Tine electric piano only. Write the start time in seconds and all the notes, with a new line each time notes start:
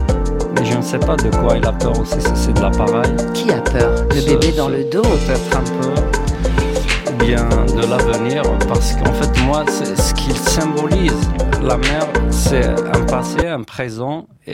0.08 F3 C4 D4 A4
0.56 F3 C4 D4 A4
1.01 F3 C4 D4 A4
1.32 F3 C4 D4 A4
1.80 F3 C4 D4 A4
2.11 F3 C4 D4 A4
2.25 F3 A#3 D4 A#4
2.56 F3 A#3 D4 A#4
3.04 F3 A#3 D4 A#4
3.49 F3 A#3 D4 A#4
3.80 F3 A#3 D4 A#4
4.28 F3 A#3 D4 A#4
5.03 F3 C4 D4 A4
5.51 F3 C4 D4 A4
5.96 F3 C4 D4 A4
6.58 F3 C4 D4 A4
7.20 G3 A#3 D4 A#4
7.51 G3 A#3 D4 A#4
7.99 G3 A#3 D4 A#4
8.44 G3 A#3 D4 A#4
9.05 G3 A#3 D4 A#4
9.67 G3 A#3 D4 A#4
9.98 F3 C4 D4 A4
10.46 F3 C4 D4 A4
10.91 F3 C4 D4 A4
11.53 F3 C4 D4 A4
12.15 F3 A#3 D4 A#4
12.46 F3 A#3 D4 A#4
12.94 F3 A#3 D4 A#4
13.38 F3 A#3 D4 A#4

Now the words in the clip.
Mais je ne sais pas de quoi elle a peur aussi. C'est de l'appareil. Qui a peur? Le Ce- bébé dans le dos? Peut-être un peu. Ou bien de l'avenir. Parce qu'en fait, moi, ce qu'il symbolise, la mère, c'est un passé, un présent, et